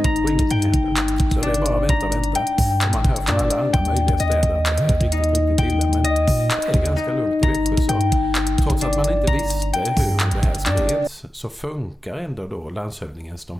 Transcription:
<<
  \new Staff \with { instrumentName = "Harp" } { \time 4/4 \key g \minor \tempo 4 = 130 bes''4 g''2 d'4 | bes''4 g''2 d'4 | g''4 ees''2 ees'4 | g''4 ees''2 ees'4 |
bes''4 g''2 d'4 | bes''4 g''2 d'4 | }
  \new Staff \with { instrumentName = "808-style bass" } { \clef bass \time 4/4 \key g \minor g,,8. g,,16 g,8 g,,4 g,,16 g,,4~ g,,16 | g,,4 r8 g,8. aes,,16 g,,8 g,16 g,,16 r8 | ees,8. ees,16 ees,8 ees,8. ees16 ees,16 ees,4~ ees,16 | ees,4 d,16 ees,16 bes,8 r8 ees,8 r4 |
g,,8. g,,16 g,8 g,,4 g,,16 g,,4~ g,,16 | g,,4 r8 g,8. aes,,16 g,,8 g,16 g,,16 r8 | }
  \new DrumStaff \with { instrumentName = "Drums" } \drummode { \time 4/4 <hh bd>16 hh16 hh16 <hh bd>16 hh16 hh16 <hh bd>8 <hc hh>16 hh16 <hh bd>16 <hh bd>16 hh16 hh16 hh8 | <hh bd>16 hh16 hh16 hh16 hh16 hh16 <hho bd>8 <hc hh>16 hh16 <hh bd>16 hh16 <hc hh>16 hh16 hh8 | <hh bd>16 hh16 hh16 <hh bd>16 hh16 hh16 <hh bd>8 <hc hh>16 hh16 <hh bd>16 <hh bd>16 hh16 hh16 hh8 | <hh bd>16 hh16 hh16 hh16 hh16 hh16 <hho bd>8 <hc hh>16 hh16 <hh bd>16 hh16 r4 |
<hh bd>16 hh16 hh16 <hh bd>16 hh16 hh16 <hh bd>8 <hc hh>16 hh16 <hh bd>16 <hh bd>16 hh16 hh16 hh8 | <hh bd>16 hh16 hh16 hh16 hh16 hh16 <hho bd>8 <hc hh>16 hh16 <hh bd>16 hh16 <hc hh>16 hh16 hh8 | }
>>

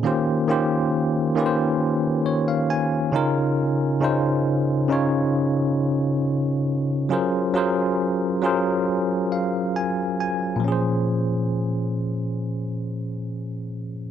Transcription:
\new Staff \with { instrumentName = "Tine electric piano" } { \time 4/4 \key bes \minor \tempo 4 = 68 << { r2 r8 des''16 f''16 aes''4 | r1 | r2 r8 f''8 aes''8 aes''8 | r1 | } \\ { <ees bes des' f' g' c''>8 <ees bes des' f' g' c''>4 <ees bes des' f' g' ces'' c''>4. r8 <des des' ees' f' bes'>8~ | <des des' ees' f' bes'>8 <des des' ees' f' c''>4 <des des' ees' f' des''>4. r4 | <ges des' f' aes' bes' c''>8 <ges des' f' aes' bes' c''>4 <ges des' f' aes' bes' c''>4. r4 | <bes, f des' aes' c''>1 | } >> }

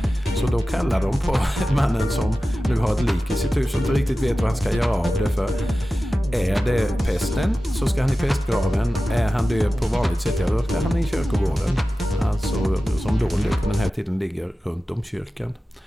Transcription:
<<
  \new Staff \with { instrumentName = "Synth stab" } { \time 4/4 \key g \minor \tempo 4 = 138 r8 <g d' bes'>16 r2 r8. <g d' bes'>8~ | <g d' bes'>8 <g d' bes'>16 r2 r8. <g d' bes'>8~ | <g d' bes'>8 <g d' bes'>16 r2 r8. <g d' bes'>8~ | <g d' bes'>8 <g d' bes'>16 r2 r8 <g d' bes'>16 r8 |
r8 <g d' bes'>16 r2 r8. <g d' bes'>8~ | <g d' bes'>8 <g d' bes'>16 r2 r8. <g d' bes'>8~ | <g d' bes'>8 <g d' bes'>16 r2 r8. <g d' bes'>8~ | <g d' bes'>8 <g d' bes'>16 r2 r8 <g d' bes'>16 r8 | }
  \new Staff \with { instrumentName = "Acid bass" } { \clef bass \time 4/4 \key g \minor g,16 r16 g,16 a,16 r16 g,16 r8 g16 bes,16 g,16 f16 r8 f16 g,16 | g,16 r16 g,16 a,16 r16 g,16 r8 g16 bes,16 g,16 f16 r8 f16 g,16 | g,16 r16 g,16 a,16 r16 g,16 r8 g16 bes,16 g,16 f16 r8 f16 g,16 | g,16 r16 g,16 a,16 r16 g,16 r8 g16 bes,16 g,16 f,16 g16 f,16 g,16 g16 |
g,16 r16 g,16 a,16 r16 g,16 r8 g16 bes,16 g,16 f16 r8 f16 g,16 | g,16 r16 g,16 a,16 r16 g,16 r8 g16 bes,16 g,16 f16 r8 f16 g,16 | g,16 r16 g,16 a,16 r16 g,16 r8 g16 bes,16 g,16 f16 r8 f16 g,16 | g,16 r16 g,16 a,16 r16 g,16 r8 g16 bes,16 g,16 g16 r8 g,16 a,16 | }
  \new Staff \with { instrumentName = "Sub bass" } { \clef bass \time 4/4 \key g \minor r8 g,,16 g,,16 r8 g,,16 g,,16 r8 g,,16 g,,16 r8 g,,16 g,,16 | r8 g,,16 g,,16 r8 g,,16 g,,16 r8 g,,16 g,,16 r8 g,,16 g,,16 | r8 g,,16 g,,16 r8 g,,16 g,,16 r8 g,,16 g,,16 r8 g,,16 g,,16 | r8 g,,16 g,,16 r8 g,,16 g,,16 r8 g,,16 g,,16 r8 g,,16 g,,16 |
r8 g,,16 g,,16 r8 g,,16 g,,16 r8 g,,16 g,,16 r8 g,,16 g,,16 | r8 g,,16 g,,16 r8 g,,16 g,,16 r8 g,,16 g,,16 r8 g,,16 g,,16 | r8 g,,16 g,,16 r8 g,,16 g,,16 r8 g,,16 g,,16 r8 g,,16 g,,16 | r8 g,,16 g,,16 r8 g,,16 g,,16 r8 g,,16 g,,16 r8 g,,16 g,,16 | }
  \new DrumStaff \with { instrumentName = "Drums" } \drummode { \time 4/4 <hh bd>16 hh16 <hho toml>16 <hh toml>16 <hh bd>16 hh16 <hho toml>16 <hh toml>16 <hh bd>16 hh16 hho16 hh16 <hc hh bd>16 hh16 hho16 hh16 | <hh bd>16 hh16 <hho toml>16 <hh toml>16 <hh bd>16 hh16 <hho bd toml>16 <hh toml>16 <hh bd>16 hh16 hho16 hh16 <hc hh bd>16 hh16 hho16 hh16 | <hh bd>16 hh16 <hho toml>16 <hh toml>16 <hh bd>16 hh16 <hho toml>16 <hh toml>16 <hh bd>16 hh16 hho16 hh16 <hc hh bd>16 hh16 hho16 hh16 | <hh bd>16 hh16 <hho toml>16 <hh toml>16 <hh bd>16 hh16 <hho bd toml>16 <hh toml>16 <hh bd>16 hh16 hho16 hh16 <hc hh bd>16 hh16 hho16 <hh toml>16 |
<cymc hh bd>16 hh16 <hho cymr toml>16 <hh toml>16 <hh bd>16 hh16 <hho cymr toml>16 <hh toml>16 <hh bd>16 hh16 <hho cymr>16 hh16 <hc hh bd>16 hh16 <hho cymr>16 hh16 | <hh bd>16 hh16 <hho cymr toml>16 <hh toml>16 <hh bd>16 hh16 <hho bd cymr toml>16 <hh toml>16 <hh bd>16 hh16 <hho cymr>16 hh16 <hc hh bd>16 hh16 <hho cymr>16 hh16 | <hh bd>16 hh16 <hho cymr toml>16 <hh toml>16 <hh bd>16 hh16 <hho cymr toml>16 <hh toml>16 <hh bd>16 hh16 <hho cymr>16 hh16 <hc hh bd>16 hh16 <hho cymr>16 hh16 | <hh bd>16 hh16 <hho cymr toml>16 <hh toml>16 <hh bd>16 hh16 <hho bd cymr toml>16 <hh toml>16 <hh bd>16 hh16 <hho cymr>16 hh16 <hc hh bd>16 hh16 <hho cymr>16 <hh toml>16 | }
>>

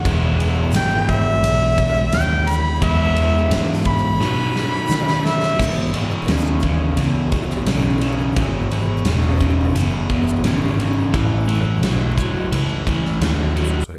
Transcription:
<<
  \new Staff \with { instrumentName = "Harmonica" } { \time 4/4 \key e \major \tempo 4 = 87 r4 g''8 e''4. g''8 b''8 | e''4 r8 b''2 e''8 | r1 | r1 |
r1 | }
  \new Staff \with { instrumentName = "Overdriven electric guitar" } { \clef bass \time 4/4 \key e \major <e gis b e'>1 | <e gis b e'>2 <b, dis fis b dis'>2 | <e, b,>8 <e, b,>8 <e, cis>8 <e, cis>8 <e, b,>8 <e, b,>8 <e, cis>8 <e, cis>8 | <e, b,>8 <e, b,>8 <e, cis>8 <e, cis>8 <e, b,>8 <e, b,>8 <e, cis>8 <e, cis>8 |
<a, e>8 <a, e>8 <a, fis>8 <a, fis>8 <a, e>8 <a, e>8 <a, fis>8 <a, fis>8 | }
  \new Staff \with { instrumentName = "Picked electric bass" } { \clef bass \time 4/4 \key e \major e,,4 gis,,4 b,,4 dis,4 | e,4 gis,4 b,4 dis4 | gis,8 r8 dis,4 cis,4 b,,4 | gis,,4 e,,4 fis,,4 gis,,4 |
a,,4 b,,8 r8 cis,8 r8 dis,4 | }
  \new DrumStaff \with { instrumentName = "Drums" } \drummode { \time 4/4 <bd cymr>8 cymr8 <cymr sn>8 <bd cymr>8 cymr8 <bd cymr>8 <cymr sn>8 cymr8 | <bd cymr>8 cymr8 <cymr sn>8 <bd cymr>8 sn8 sn8 sn16 sn16 sn16 sn16 | <cymc bd>8 cymr8 <cymr sn>8 <bd cymr>8 cymr8 <bd cymr>16 sn16 <cymr sn>8 cymr8 | <bd cymr>8 cymr8 <cymr sn>8 <bd cymr>8 cymr8 <bd cymr>8 <cymr sn>8 cymr8 |
<bd cymr>8 cymr8 <cymr sn>8 <bd cymr>8 cymr8 <bd cymr>16 sn16 <cymr sn>8 cymr8 | }
>>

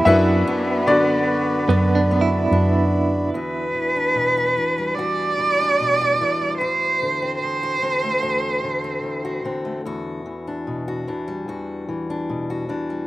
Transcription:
<<
  \new Staff \with { instrumentName = "Harmonium" } { \time 4/4 \key e \minor \tempo 4 = 74 <fis' d'' b''>1 | r1 | r1 | r1 | }
  \new Staff \with { instrumentName = "Cello" } { \time 4/4 \key e \minor b2.~ b8 r8 | b'2 d''2 | c''4 c''2~ c''8 r8 | r1 | }
  \new Staff \with { instrumentName = "Grand piano" } { \time 4/4 \key e \minor <e' b' e''>4 <d' fis' d''>2 r4 | r1 | r1 | r1 | }
  \new Staff \with { instrumentName = "Clean electric guitar" } { \time 4/4 \key e \minor e'8 r4. b16 d'16 e'4.~ | e'4 r2. | r1 | r1 | }
  \new Staff \with { instrumentName = "Steel-string acoustic guitar" } { \time 4/4 \key e \minor << { <b d' fis'>8 d'8 b4 d'8 b8 d'4 | fis'8. d'8 fis'16 d'16 g16 fis'8. d'8 fis'16 d'16 g16 | fis'8. c'8 fis'16 c'16 a16 fis'8. c'8 fis'16 c'16 a16 | fis'8. d'8 fis'16 d'16 g16 fis'8. d'8 fis'16 d'16 g16 | } \\ { fis,4 d4. fis,4. | e,8 e8 b,8 e8 e,8 e8 b,8 e8 | e,8 d8 e,8 d8 e,8 d8 e,8 d8 | e,8 e8 b,8 e8 e,8 e8 b,8 e8 | } >> }
  \new Staff \with { instrumentName = "Fretless electric bass" } { \clef bass \time 4/4 \key e \minor fis,8 r4. fis,4 fis,4 | r1 | r1 | r1 | }
>>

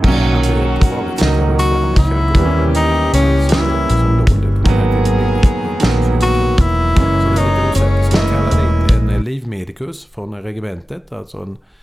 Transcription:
<<
  \new Staff \with { instrumentName = "Tenor saxophone" } { \time 6/8 \key b \major \tempo 4. = 52 r2 fis'8 e'8~ | e'8 dis'8 cis'8 e'4 r8 | r2 fis'8 e'8~ | e'8 dis'8 cis'8 e'4 r8 | }
  \new Staff \with { instrumentName = "Horn section" } { \time 6/8 \key b \major <dis cis' fis'>2~ <dis cis' fis'>8 r8 | <e cis' g'>2~ <e cis' g'>8 r8 | <dis b gis'>2~ <dis b gis'>8 r8 | <ais gis' cis''>2~ <ais gis' cis''>8 r8 | }
  \new Staff \with { instrumentName = "Grand piano" } { \time 6/8 \key b \major <dis fis ais cis'>4~ <dis fis ais cis'>16 r16 <dis fis ais dis'>4~ <dis fis ais dis'>16 r16 | <e g ais b cis'>4~ <e g ais b cis'>16 r16 <e g ais cis'>4~ <e g ais cis'>16 r16 | <dis fis ais b>4~ <dis fis ais b>16 r16 <dis fis ais b>4~ <dis fis ais b>16 r16 | <e gis ais cis'>4~ <e gis ais cis'>16 r16 <e gis a ais dis''>4~ <e gis a ais dis''>16 r16 | }
  \new Staff \with { instrumentName = "Fingered electric bass" } { \clef bass \time 6/8 \key b \major b,,4 r8 cis,4 cis,8 | dis,4 cis,4 ais,,8 g,,8 | gis,,4 r8 ais,,4 e,,8 | fis,,4 fis,,4 e,,8 ais,,8 | }
  \new DrumStaff \with { instrumentName = "Drums" } \drummode { \time 6/8 <cymc bd>8 hh8 <hh bd>8 <hh sn>8 hh8 <hh bd>8 | <hh bd>8 hh8 hh8 <hh sn>8 hh8 <hh bd>8 | <hh bd>8 hh8 <hh bd>8 <hh sn>8 hh8 <hh bd>8 | <hh bd>8 hh8 hh8 <hh sn>8 hh8 <hh bd>8 | }
>>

